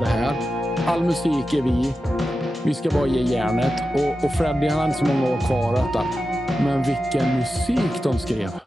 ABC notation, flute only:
X:1
M:4/4
L:1/8
Q:"Swing 16ths" 1/4=84
K:Ebdor
V:1 name="Flute"
a4 z4 | z g3 f g a2 | b g f4- f z |]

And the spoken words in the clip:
det här. All musik är vi. Vi ska bara ge järnet. Och, och Freddie han har inte så många år kvar detta. Men vilken musik de skrev.